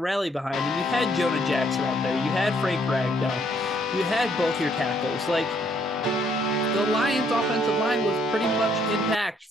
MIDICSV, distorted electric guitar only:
0, 0, Header, 1, 2, 480
1, 0, Start_track
1, 0, Tempo, 685714
1, 396, Time_signature, 4, 2, 24, 8
1, 6404, End_track
2, 0, Start_track
2, 0, Title_t, "Distorted electric guitar"
2, 0, Program_c, 0, 30
2, 375, Note_on_c, 0, 48, 74
2, 385, Note_on_c, 0, 55, 79
2, 389, Note_on_c, 0, 60, 78
2, 395, Note_on_c, 0, 64, 82
2, 398, Note_on_c, 0, 67, 72
2, 407, Note_on_c, 0, 72, 88
2, 2290, Note_off_c, 0, 48, 0
2, 2295, Note_off_c, 0, 55, 0
2, 2297, Note_off_c, 0, 60, 0
2, 2300, Note_off_c, 0, 64, 0
2, 2301, Note_off_c, 0, 67, 0
2, 2306, Note_off_c, 0, 72, 0
2, 2306, Note_on_c, 0, 59, 81
2, 2314, Note_on_c, 0, 62, 74
2, 2327, Note_on_c, 0, 67, 79
2, 2333, Note_on_c, 0, 71, 85
2, 4216, Note_off_c, 0, 59, 0
2, 4220, Note_off_c, 0, 62, 0
2, 4227, Note_off_c, 0, 67, 0
2, 4228, Note_on_c, 0, 50, 82
2, 4230, Note_off_c, 0, 71, 0
2, 4238, Note_on_c, 0, 62, 83
2, 4248, Note_on_c, 0, 66, 78
2, 4254, Note_on_c, 0, 69, 84
2, 5898, Note_off_c, 0, 50, 0
2, 5901, Note_on_c, 0, 45, 83
2, 5903, Note_off_c, 0, 62, 0
2, 5908, Note_off_c, 0, 66, 0
2, 5911, Note_off_c, 0, 69, 0
2, 5911, Note_on_c, 0, 52, 80
2, 5915, Note_on_c, 0, 57, 77
2, 5922, Note_on_c, 0, 60, 84
2, 5925, Note_on_c, 0, 64, 80
2, 5932, Note_on_c, 0, 69, 79
2, 6404, Note_off_c, 0, 45, 0
2, 6404, Note_off_c, 0, 52, 0
2, 6404, Note_off_c, 0, 57, 0
2, 6404, Note_off_c, 0, 60, 0
2, 6404, Note_off_c, 0, 64, 0
2, 6404, Note_off_c, 0, 69, 0
2, 6404, End_track
0, 0, End_of_file